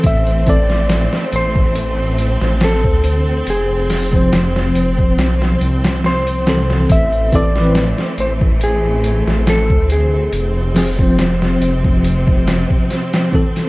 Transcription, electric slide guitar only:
X:1
M:4/4
L:1/8
Q:"Swing 16ths" 1/4=70
K:Am
V:1 name="Electric slide guitar"
e d2 c3 A2 | _A4 z2 c2 | e d2 c ^G2 A G- | ^G4- G z3 |]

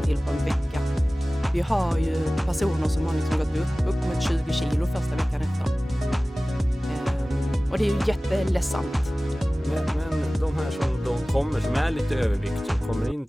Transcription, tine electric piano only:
X:1
M:4/4
L:1/16
Q:1/4=128
K:B
V:1 name="Tine electric piano"
[CEGBc] z [CEGBe]3 z [CEGBe]6 z4 | [CDFAc]2 z [CDFAc]4 z [CDFAc]6 z2 | [B,DFBd]2 [B,DFBd]3 z [B,DFBd]6 z4 | [B,CFB]2 z [B,CFG]3 z [B,CFc]2 z [B,CFB]2 z [B,CFB] [CEGB]2- |
[CEGB]2 z [CEGB]3 z [CEGB]2 z [CEGB]2 z [CEGB]2 z | [CDFA]2 z [CDFA]3 z [CDFA]2 z [CDFA]2 z [CDFA]2 z | [B,DGB]2 z [B,DGB]3 z [B,DGB]2 z [B,DGB]2 z [B,DGB]2 z |]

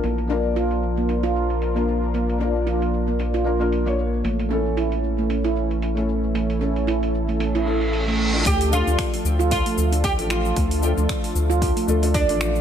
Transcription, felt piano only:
X:1
M:4/4
L:1/16
Q:"Swing 16ths" 1/4=114
K:none
V:1 name="Felt piano"
[_B,DF_B]2 [B,DFB]8- [B,DFB]3 [B,DFB]3- | [_B,DF_B]2 [B,DFB]8 [B,DFB] [B,DFB]2 [B,DF^c]3 | z2 [A,^CEA]8- [A,CEA]3 [A,CEA]3- | [A,^CEA]2 [A,CEA]8 [A,CEA]4- [A,CEA] [A,DFA]- |
[A,DFA]2 [A,DFA]8- [A,DFA]3 [A,DFA]3- | [A,DFA]2 [A,DFA]8 [A,DFA] [A,DFA]2 [A,DFd]3 |]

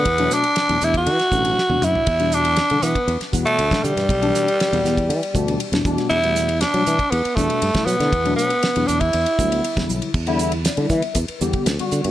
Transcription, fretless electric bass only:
X:1
M:4/4
L:1/16
Q:1/4=119
K:Em
V:1 name="Fretless electric bass" clef=bass
E,,2 z3 E,, E,,2 E, z A,,,2 z E,, F,, z | E,,4- E,, D, E, z E,, z E,, z D,, z D, G,, | B,,,2 z3 E,, E,,2 E, z D,,2 z E,, E,, z | E,,4- E,, F, E, z E,, z E,, z G,, z F, D, |
E,,2 z3 E,, E,,2 E,, z D,,2 z E,, B,,, z | E,,4- E,, D, E, z E,, z E,, z D,, z D, G,, |]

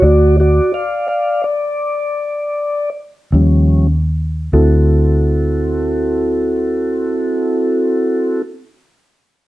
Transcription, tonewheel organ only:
X:1
M:12/8
L:1/8
Q:3/8=48
K:Dmix
V:1 name="Tonewheel organ"
[Fd] [Fd] [d=f] [df] d4 z [=F,G,_D] z2 | [CEFA]12 |]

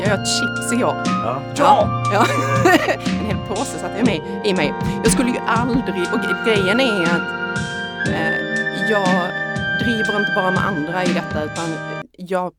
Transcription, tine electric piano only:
X:1
M:4/4
L:1/8
Q:1/4=60
K:Gm
V:1 name="Tine electric piano"
[B,,B,Af]8 | [G,FAB]4- [G,FAB] [G,FAB]3 | [A,EGcd]8 |]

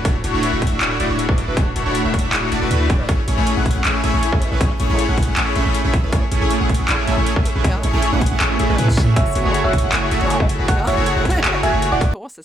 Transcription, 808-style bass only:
X:1
M:4/4
L:1/16
Q:1/4=158
K:A
V:1 name="808-style bass" clef=bass
D,,,2 D,,, D,,,2 D,,,2 D,,, D,,,2 D,,, D,,,2 D,,,2 D,,, | D,,,2 D,,, D,,,2 D,,,2 D,,, D,,,2 D,,, D,,, D,,2 D,,,2 | A,,,2 A,,, A,,,2 A,,,2 A,,, A,,,2 A,,, A,,,2 A,,,2 A,,, | A,,,2 A,,, A,,,2 A,,,2 A,,, A,,,2 A,,, A,,,2 A,,,2 A,,, |
A,,,2 A,,, A,,,2 A,,,2 A,,, A,,,2 A,,, A,,,2 A,,,2 A,,, | A,,,2 A,,, A,,,2 A,,,2 A,,, A,,,2 A,,, A,,, A,,2 A,,2 | F,,,2 F,,, F,,,2 F,,,2 F,,, F,,,2 F,,, F,,,2 F,,,2 F,,, | F,,,2 F,,, F,,,2 F,,,2 F,,, F,,,2 F,,, F,,,2 D,,,2 z |]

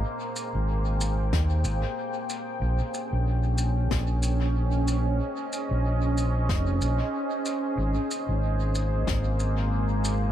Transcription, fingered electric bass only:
X:1
M:4/4
L:1/16
Q:"Swing 16ths" 1/4=93
K:Bbdor
V:1 name="Fingered electric bass" clef=bass
z3 A,,,4- A,,, E,,2 A,,, z4 z | B,,, z2 B,,,4- B,,, B,,,8 | z3 B,,,4- B,,, F,,,2 B,,, z4 z | A,,, z2 A,,,4- A,,, A,,,8 |]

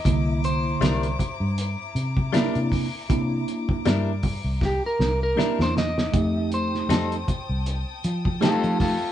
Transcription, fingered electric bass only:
X:1
M:4/4
L:1/16
Q:"Swing 16ths" 1/4=79
K:Cmix
V:1 name="Fingered electric bass" clef=bass
C,,4 C,,2 z G,,2 z C,3 C,2 z | C,2 z2 G,,3 C,,2 z C,,2 z E,,3 | F,,4 F,,2 z C,,2 z F,3 F,2 z |]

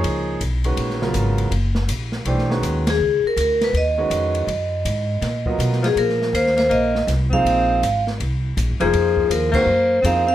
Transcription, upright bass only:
X:1
M:4/4
L:1/8
Q:"Swing" 1/4=162
K:Dbmix
V:1 name="Upright bass" clef=bass
D,,2 C,,2 B,,,2 A,,,2 | G,,,2 B,,,2 C,,2 E,,2 | D,, z =D,,2 E,,2 F,,2 | G,,2 A,,2 B,,2 C,2 |
B,,2 E,,2 B,,,2 =C,,2 | B,,,2 A,,,2 =C,,2 (3B,,, A,,, F,,, | F,,2 E,,2 G,,2 F,,2 |]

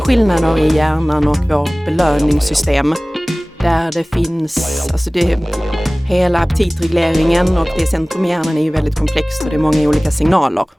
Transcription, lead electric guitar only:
X:1
M:4/4
L:1/16
Q:"Swing 16ths" 1/4=93
K:Bbm
V:1 name="Lead electric guitar"
z3 A z6 A z4 z | z3 F F z8 z3 | z3 A z6 z c3 z c | z8 c6 z2 |]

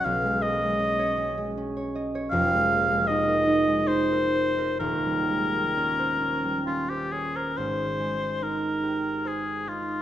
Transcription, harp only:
X:1
M:3/4
L:1/16
Q:1/4=72
K:Ab
V:1 name="Harp"
[_C,,^C^c] A, B, A, D d D A, D d e d | [F,,,F,,] A, B, A, E B E A, E B c B | [E,,,E,,] G, A, G, D c D G, D c d c | A,,,2 A,2 E2 G2 c2 E2 |]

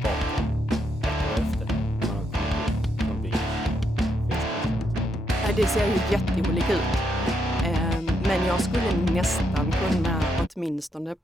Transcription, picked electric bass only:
X:1
M:4/4
L:1/16
Q:1/4=92
K:Bm
V:1 name="Picked electric bass" clef=bass
D,,,2 D,,,2 D,,,2 D,,2 D,,,2 D,,,2 A,,,2 D,,,2 | D,,,2 D,,,2 D,,,2 D,,,2 D,,,4 ^A,,,4 | B,,,, B,,,, =C,,, B,,,, D,,, B,,,, B,,,, B,,,, B,,,,2 C,,,2 B,,,,2 B,,,, B,,,, | z B,,,, =C,,,2 B,,,, B,,,, B,,,, B,,,, D,,, B,,,, B,,,, B,,,, B,,,, B,,,, ^E,,, B,,,, |]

